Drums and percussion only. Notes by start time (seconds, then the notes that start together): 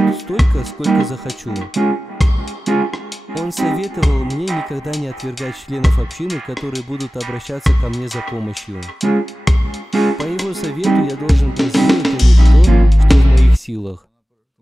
0.20 closed hi-hat
0.39 kick, cross-stick, closed hi-hat
0.66 closed hi-hat
0.84 closed hi-hat
1.30 closed hi-hat
1.56 closed hi-hat
1.74 closed hi-hat
2.21 kick, cross-stick, closed hi-hat
2.48 closed hi-hat
2.66 closed hi-hat
2.94 cross-stick
3.12 closed hi-hat
3.37 closed hi-hat
3.57 closed hi-hat
3.84 closed hi-hat
4.03 kick, cross-stick, closed hi-hat
4.30 closed hi-hat
4.48 closed hi-hat
4.93 closed hi-hat
5.20 closed hi-hat
5.37 closed hi-hat
5.84 kick, cross-stick, closed hi-hat
6.11 closed hi-hat
6.30 closed hi-hat
6.57 cross-stick
6.75 closed hi-hat
7.00 closed hi-hat
7.21 closed hi-hat
7.47 closed hi-hat
7.66 kick, cross-stick, closed hi-hat
7.93 closed hi-hat
8.11 closed hi-hat
8.57 closed hi-hat
8.83 closed hi-hat
9.01 closed hi-hat
9.28 closed hi-hat
9.47 kick, cross-stick, closed hi-hat
9.74 closed hi-hat
9.93 open hi-hat
10.20 cross-stick, closed hi-hat
10.39 cross-stick, closed hi-hat
10.64 closed hi-hat
10.84 closed hi-hat
11.10 closed hi-hat
11.29 kick, snare, closed hi-hat
11.56 snare, closed hi-hat
11.74 snare, open hi-hat
11.90 snare
12.00 closed hi-hat
12.05 snare
12.19 closed hi-hat, crash
12.46 closed hi-hat
12.64 closed hi-hat
12.92 closed hi-hat
13.11 kick, snare, closed hi-hat
13.37 closed hi-hat